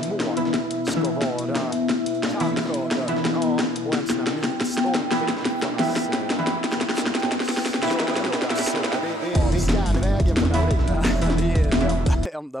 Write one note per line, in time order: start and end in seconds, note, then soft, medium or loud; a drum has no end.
0.00 8.97 B3 medium
0.00 8.97 E4 medium
0.00 3.91 E5 medium
0.00 closed hi-hat medium
0.20 kick loud
0.20 snare medium
0.20 snare loud
0.20 closed hi-hat medium
0.37 0.94 E3 medium
0.37 0.94 B3 medium
0.37 0.94 E4 loud
0.37 closed hi-hat medium
0.45 snare soft
0.54 kick loud
0.54 snare medium
0.54 closed hi-hat medium
0.71 closed hi-hat loud
0.71 closed hi-hat medium
0.88 kick loud
0.88 snare medium
0.88 snare loud
0.88 closed hi-hat medium
0.96 2.38 E3 medium
0.96 2.38 B3 medium
0.96 2.38 E4 medium
0.96 closed hi-hat soft
1.05 closed hi-hat medium
1.22 kick loud
1.22 snare medium
1.22 closed hi-hat medium
1.39 closed hi-hat medium
1.55 kick loud
1.55 snare medium
1.55 snare loud
1.55 closed hi-hat medium
1.72 closed hi-hat medium
1.89 kick loud
1.89 snare medium
1.89 closed hi-hat medium
2.06 closed hi-hat medium
2.15 closed hi-hat soft
2.23 kick loud
2.23 snare loud
2.23 snare medium
2.23 closed hi-hat medium
2.40 2.47 E3 loud
2.40 2.47 B3 medium
2.40 2.47 E4 loud
2.40 closed hi-hat medium
2.40 open hi-hat medium
2.49 closed hi-hat soft
2.57 kick loud
2.57 snare medium
2.57 closed hi-hat medium
2.66 snare soft
2.74 closed hi-hat medium
2.91 kick loud
2.91 snare loud
2.91 snare medium
2.91 closed hi-hat medium
3.08 3.65 E3 medium
3.08 3.65 B3 medium
3.08 3.65 E4 loud
3.08 closed hi-hat medium
3.16 snare soft
3.25 kick loud
3.25 snare loud
3.25 snare medium
3.25 closed hi-hat medium
3.42 closed hi-hat medium
3.59 kick loud
3.59 snare loud
3.59 snare medium
3.59 closed hi-hat medium
3.76 closed hi-hat medium
3.93 8.99 G5 medium
3.93 kick loud
3.93 snare medium
3.93 closed hi-hat medium
3.93 riser medium
4.10 snare medium
4.10 closed hi-hat medium
4.27 kick loud
4.27 snare loud
4.27 snare medium
4.27 closed hi-hat medium
4.44 snare medium
4.44 closed hi-hat medium
4.61 kick loud
4.61 snare medium
4.61 closed hi-hat medium
4.77 snare medium
4.77 closed hi-hat medium
4.86 closed hi-hat soft
4.94 kick loud
4.94 snare loud
4.94 snare medium
4.94 closed hi-hat medium
5.11 5.18 E3 loud
5.11 5.18 B3 medium
5.11 5.18 E4 loud
5.11 snare medium
5.11 closed hi-hat medium
5.11 open hi-hat medium
5.20 closed hi-hat soft
5.28 kick loud
5.28 snare medium
5.28 closed hi-hat medium
5.37 snare medium
5.45 snare medium
5.45 closed hi-hat medium
5.62 kick loud
5.62 snare loud
5.62 snare medium
5.62 closed hi-hat medium
5.79 6.37 E3 medium
5.79 6.37 B3 medium
5.79 6.37 E4 medium
5.79 snare medium
5.79 closed hi-hat medium
5.88 snare soft
5.96 kick loud
5.96 snare medium
5.96 closed hi-hat medium
6.13 snare medium
6.13 closed hi-hat loud
6.13 closed hi-hat medium
6.30 kick loud
6.30 snare loud
6.30 snare medium
6.30 closed hi-hat medium
6.39 7.81 E3 medium
6.39 7.81 B3 medium
6.39 7.81 E4 medium
6.39 closed hi-hat soft
6.47 snare medium
6.47 closed hi-hat medium
6.64 kick loud
6.64 snare medium
6.64 closed hi-hat medium
6.72 snare medium
6.81 snare loud
6.81 closed hi-hat medium
6.81 closed hi-hat loud
6.89 snare medium
6.98 kick loud
6.98 snare loud
6.98 snare medium
6.98 closed hi-hat medium
7.06 snare medium
7.15 snare loud
7.15 closed hi-hat loud
7.15 closed hi-hat medium
7.23 snare medium
7.32 kick loud
7.32 snare loud
7.32 closed hi-hat medium
7.40 snare medium
7.49 snare loud
7.49 closed hi-hat medium
7.57 snare medium
7.66 kick loud
7.66 snare loud
7.66 closed hi-hat medium
7.74 snare medium
7.83 7.90 E3 loud
7.83 7.90 B3 medium
7.83 7.90 E4 loud
7.83 snare loud
7.83 closed hi-hat medium
7.83 closed hi-hat loud
7.91 snare medium
7.99 kick loud
7.99 snare loud
7.99 closed hi-hat medium
8.08 snare medium
8.08 snare soft
8.16 snare loud
8.16 closed hi-hat loud
8.16 closed hi-hat medium
8.25 snare medium
8.33 kick loud
8.33 snare loud
8.33 closed hi-hat medium
8.42 snare medium
8.50 9.08 E3 medium
8.50 9.08 B3 medium
8.50 9.08 E4 loud
8.50 snare loud
8.50 closed hi-hat loud
8.50 closed hi-hat medium
8.59 snare medium
8.59 snare soft
8.67 kick loud
8.67 snare loud
8.67 closed hi-hat medium
8.76 snare loud
8.84 snare loud
8.84 closed hi-hat loud
8.84 closed hi-hat medium
8.93 snare medium
9.35 9.85 E1 loud
9.35 12.26 B3 medium
9.35 12.26 E4 medium
9.35 12.26 E5 medium
9.35 kick loud
9.35 closed hi-hat loud
9.35 closed hi-hat medium
9.35 crash loud
9.35 impact medium
9.52 closed hi-hat medium
9.69 snare loud
9.69 closed hi-hat medium
9.86 10.35 G1 loud
9.86 closed hi-hat medium
9.86 open hi-hat medium
9.94 snare soft
10.03 closed hi-hat medium
10.20 kick loud
10.20 closed hi-hat medium
10.28 closed hi-hat soft
10.37 10.86 E2 loud
10.37 snare loud
10.37 closed hi-hat medium
10.37 closed hi-hat loud
10.45 snare soft
10.54 10.61 E3 medium
10.54 10.61 B3 medium
10.54 10.61 E4 loud
10.54 open hi-hat medium
10.62 closed hi-hat soft
10.71 kick loud
10.71 closed hi-hat loud
10.71 closed hi-hat medium
10.79 snare soft
10.88 11.20 F1 loud
10.88 closed hi-hat medium
11.05 snare loud
11.05 closed hi-hat medium
11.21 12.05 E1 loud
11.21 11.79 E3 medium
11.21 11.79 B3 medium
11.21 11.79 E4 loud
11.21 closed hi-hat medium
11.21 open hi-hat medium
11.30 snare soft
11.38 closed hi-hat medium
11.55 kick loud
11.55 closed hi-hat medium
11.64 closed hi-hat soft
11.72 snare loud
11.72 closed hi-hat medium
11.81 12.26 E3 medium
11.81 12.26 B3 medium
11.81 12.26 E4 medium
11.81 snare soft
11.81 closed hi-hat soft
11.89 closed hi-hat medium
11.89 open hi-hat medium
12.06 12.26 E1 loud
12.06 kick loud
12.06 closed hi-hat medium